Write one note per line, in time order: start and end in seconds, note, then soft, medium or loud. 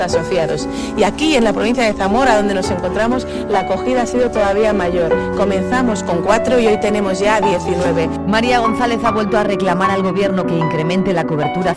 0.00 0.16 A3 soft
0.00 0.16 D4 soft
0.00 0.16 F#4 soft
0.00 0.13 D5 medium
0.00 0.16 F#5 medium
0.09 2.59 D2 soft
0.13 0.98 B4 medium
0.37 0.69 G4 soft
0.59 0.91 C#4 soft
0.77 1.45 A3 soft
0.97 2.23 A4 medium
1.21 1.54 G4 soft
1.42 1.75 C#4 soft
1.62 2.28 A3 soft
2.04 2.20 G4 soft
2.22 2.57 C#4 soft
2.22 2.65 G4 medium
2.43 2.65 A3 soft
2.63 5.10 D2 medium
2.63 3.55 A4 medium
2.87 3.25 F#4 soft
3.12 3.48 D4 soft
3.35 4.02 A3 soft
3.54 4.35 F#5 medium
3.77 4.09 F#4 soft
3.97 4.29 D4 soft
4.16 4.79 A3 soft
4.35 5.14 D5 medium
4.57 4.88 F#4 soft
4.74 5.06 D4 soft
4.93 5.13 A3 soft
5.11 7.41 F#2 medium
5.11 5.91 B4 medium
5.32 5.65 F#4 soft
5.52 5.84 D4 soft
5.71 6.35 A3 soft
5.88 6.29 A4 medium
6.10 6.42 F#4 soft
6.29 6.62 D4 soft
6.29 6.68 E5 medium
6.48 7.10 A3 soft
6.66 7.44 F#5 medium
6.87 7.19 F#4 soft
7.06 7.38 D4 soft
7.25 7.45 A3 soft
7.42 9.01 E2 medium
7.42 8.64 A5 medium
7.65 7.97 G4 soft
7.84 8.17 C#4 soft
8.04 8.69 A3 soft
8.45 8.77 G4 soft
8.65 8.98 C#4 soft
8.65 9.05 C#6 medium
8.87 9.07 A3 soft
9.06 9.83 D2 medium
9.06 9.85 D6 medium
9.27 9.58 F#4 soft
9.46 9.77 D4 soft
9.67 9.86 A3 soft
9.84 11.74 B1 medium
9.84 10.63 C#6 medium
10.04 10.36 F#4 soft
10.25 10.56 D4 soft
10.44 11.08 B3 soft
10.61 11.43 B5 medium
10.82 11.15 F#4 soft
11.04 11.36 D4 soft
11.23 11.74 B3 soft
11.43 11.74 F#5 medium
11.64 11.74 F#4 soft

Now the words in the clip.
asociados. Y aquí en la provincia de Zamora, donde nos encontramos, la acogida ha sido todavía mayor. Comenzamos con cuatro y hoy tenemos ya 19. María González ha vuelto a reclamar al Gobierno que incremente la cobertura